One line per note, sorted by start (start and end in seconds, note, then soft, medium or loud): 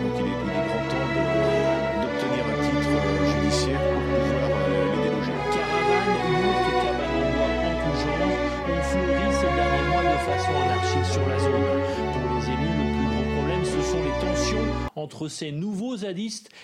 0.00 0.42 B1 medium
0.00 0.39 B3 medium
0.00 0.42 A4 medium
0.00 0.20 B4 soft
0.00 0.42 B4 medium
0.00 0.20 F#5 soft
0.23 0.44 D5 soft
0.23 0.44 B5 soft
0.41 2.07 C#2 medium
0.41 2.07 E4 medium
0.41 1.26 A#4 medium
0.41 0.64 C#5 soft
0.41 2.07 E5 medium
0.41 0.64 F#5 soft
0.65 0.86 A#4 soft
0.65 0.86 E5 soft
0.85 1.06 C#5 medium
0.85 1.06 F#5 soft
1.05 1.27 A#4 soft
1.05 1.26 E5 soft
1.25 1.67 G#4 medium
1.25 1.45 C#5 medium
1.25 1.45 F#5 medium
1.46 1.67 A#4 soft
1.46 1.67 E5 soft
1.66 2.06 A#4 medium
1.66 1.87 C#5 soft
1.66 1.87 F#5 medium
1.87 2.07 A#4 soft
1.87 2.07 E5 soft
2.05 5.35 D2 medium
2.05 3.68 D4 medium
2.05 2.47 B4 medium
2.05 3.67 D5 medium
2.05 2.27 D5 medium
2.05 2.26 F#5 medium
2.28 2.48 B4 medium
2.28 2.47 D5 soft
2.47 2.88 A4 medium
2.47 2.69 D5 soft
2.47 2.69 F#5 medium
2.70 2.90 B4 soft
2.70 2.90 D5 soft
2.90 3.31 G#4 medium
2.90 3.10 D5 medium
2.90 3.10 F#5 medium
3.10 3.31 B4 soft
3.10 3.31 D5 medium
3.31 4.52 F#4 medium
3.31 3.51 D5 medium
3.31 3.51 F#5 medium
3.51 3.71 B4 medium
3.51 3.69 D5 medium
3.70 4.91 C#4 medium
3.70 4.95 C#5 medium
3.70 3.90 D5 medium
3.70 3.89 F#5 medium
3.92 4.12 B4 medium
3.92 4.09 D5 medium
4.10 4.30 D5 medium
4.10 4.31 F#5 medium
4.30 4.51 B4 medium
4.30 4.48 D5 medium
4.49 4.94 B4 medium
4.49 4.69 D5 medium
4.49 4.70 F#5 medium
4.70 4.94 B4 medium
4.70 4.91 D5 medium
4.92 5.38 B3 medium
4.92 5.37 A4 medium
4.92 5.38 B4 medium
4.92 5.16 D5 medium
4.92 5.16 F#5 medium
5.17 5.36 B4 medium
5.17 5.39 D5 medium
5.37 8.64 B1 medium
5.37 5.79 G#4 medium
5.37 6.20 G#4 medium
5.37 5.57 B4 medium
5.37 5.58 F#5 medium
5.37 6.19 G#5 medium
5.58 5.79 D5 medium
5.58 5.79 G#5 medium
5.78 6.19 F#4 medium
5.78 6.00 B4 medium
5.78 6.00 F#5 medium
5.99 6.20 D5 soft
5.99 6.20 G#5 soft
6.18 7.01 F#4 medium
6.18 6.38 B4 medium
6.18 7.01 B4 medium
6.18 6.38 F#5 medium
6.18 7.02 F#5 medium
6.39 6.60 D5 medium
6.39 6.60 G#5 medium
6.60 6.81 B4 medium
6.60 6.81 F#5 medium
6.80 7.01 D5 medium
6.80 7.01 G#5 medium
7.00 7.75 E4 medium
7.00 7.42 G#4 medium
7.00 7.20 B4 medium
7.00 7.82 E5 medium
7.00 7.21 F#5 medium
7.20 7.42 D5 medium
7.20 7.42 G#5 medium
7.41 7.83 A4 medium
7.41 7.63 B4 medium
7.41 7.63 F#5 medium
7.63 7.84 D5 medium
7.63 7.84 G#5 medium
7.76 7.83 E4 medium
7.82 8.64 D4 medium
7.82 8.23 G#4 medium
7.82 8.03 B4 medium
7.82 8.65 D5 medium
7.86 8.04 F#5 medium
8.04 8.24 D5 medium
8.04 8.24 G#5 medium
8.22 8.63 F#4 medium
8.22 8.44 B4 medium
8.22 8.44 F#5 medium
8.43 8.64 D5 medium
8.43 8.64 G#5 medium
8.63 10.26 C#2 medium
8.63 9.44 C#4 medium
8.63 10.28 C#5 medium
8.63 8.83 C#5 medium
8.63 9.44 C#5 medium
8.63 8.83 F5 medium
8.85 9.05 B4 medium
8.85 9.05 G#5 medium
9.05 9.25 C#5 medium
9.05 9.26 F5 medium
9.25 9.46 B4 soft
9.25 9.46 G#5 soft
9.45 10.29 F4 medium
9.45 9.65 C#5 medium
9.45 9.65 F5 medium
9.45 10.29 F5 medium
9.66 9.88 B4 soft
9.66 9.88 G#5 medium
9.88 10.09 C#5 medium
9.88 10.09 F5 medium
10.08 10.29 B4 medium
10.08 10.30 G#5 soft
10.28 11.93 F#2 medium
10.28 11.10 F#4 medium
10.28 10.49 F#4 medium
10.28 10.70 B4 medium
10.28 11.11 F#5 medium
10.28 10.49 F#5 medium
10.51 10.71 A4 soft
10.51 10.71 A5 soft
10.70 10.91 F#4 medium
10.70 11.12 A4 medium
10.70 10.92 F#5 medium
10.90 11.12 A4 soft
10.90 11.12 A5 soft
11.11 11.95 C#4 medium
11.11 11.32 F#4 medium
11.11 11.96 G#4 medium
11.11 11.96 C#5 medium
11.11 11.31 F#5 medium
11.33 11.55 A4 medium
11.33 11.54 A5 soft
11.54 11.75 F#4 medium
11.54 11.75 F#5 soft
11.75 11.95 A4 soft
11.75 11.96 A5 soft
11.95 13.69 D2 medium
11.95 13.69 A3 medium
11.95 12.36 F#4 medium
11.95 13.69 A4 medium
11.95 12.15 A4 medium
11.95 12.15 F#5 medium
12.16 12.37 D5 soft
12.16 12.38 A5 soft
12.36 12.79 A4 medium
12.36 12.58 A4 soft
12.36 12.58 F#5 soft
12.58 12.79 D5 soft
12.58 12.79 A5 soft
12.77 14.63 F#4 medium
12.82 13.01 A4 soft
12.82 13.01 F#5 soft
13.03 13.26 D5 soft
13.03 13.26 A5 soft
13.25 13.49 A4 soft
13.25 13.49 F#5 soft
13.51 13.74 D5 soft
13.51 13.74 A5 soft
13.72 14.88 B1 medium
13.72 14.88 D4 medium
13.72 13.95 B4 soft
13.72 14.88 D5 medium
13.72 13.95 G#5 soft
13.99 14.20 D5 soft
13.99 14.20 B5 soft
14.19 14.42 B4 soft
14.19 14.42 G#5 soft
14.41 14.64 D5 soft
14.41 14.64 B5 soft
14.62 14.88 G#4 medium
14.62 14.84 B4 soft
14.62 14.84 G#5 soft